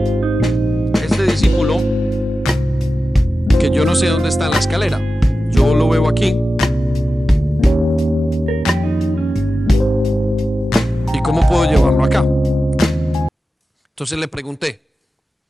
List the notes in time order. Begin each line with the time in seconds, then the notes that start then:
Already playing: G#1 G#2 G#3 C4 D#4 F4 G4 C5
0.06 closed hi-hat
0.23 D#4
0.40 A#1, snare
0.94 snare
1.08 G1, snare
1.28 snare
1.40 G#1 G#2 G#3 C4 D#4, kick, crash
1.45 F4 B4
1.53 C5
1.79 closed hi-hat
2.12 closed hi-hat
2.46 C2, cross-stick, clap, closed hi-hat
2.81 closed hi-hat
3.15 E1, kick, closed hi-hat
3.47 F1 G#3 C4 D#4, kick, closed hi-hat
3.52 F4 C5
3.85 C4, closed hi-hat
4.01 D#4
4.17 F4, closed hi-hat
4.51 G1 G4, clap, closed hi-hat
4.56 cross-stick
4.70 G#4
4.88 closed hi-hat
5.22 A1, kick, closed hi-hat
5.54 A#1 A#2 A#3 D4 F4, kick, closed hi-hat
5.59 G#4 D5
5.92 closed hi-hat
6.26 closed hi-hat
6.60 C2, cross-stick, clap, closed hi-hat
6.95 closed hi-hat
7.29 D2, kick, closed hi-hat
7.59 D#3 A#3 C#4 D#4
7.63 D#2 G4 C#5, kick, closed hi-hat
7.98 closed hi-hat
8.32 closed hi-hat
8.48 A#4
8.65 F2 G4, cross-stick, clap, closed hi-hat
8.83 D#4
9.01 closed hi-hat
9.17 C#4
9.35 G1, closed hi-hat
9.66 G#1 G#2 G#3 C4 D#4, kick, closed hi-hat
9.72 G4 B4
9.80 C5
10.05 closed hi-hat
10.38 closed hi-hat
10.72 A#1, snare, clap, closed hi-hat
11.07 G5 A#5, closed hi-hat
11.25 F5 G#5
11.41 C2 D#5 G5, kick, closed hi-hat
11.59 C5 D#5
11.73 C#2 C#3 G#3 C4 C#4, kick, closed hi-hat
11.78 F4 B4
11.87 C5
12.12 closed hi-hat
12.45 closed hi-hat
12.79 D#2, snare, clap, closed hi-hat
13.14 G#5, closed hi-hat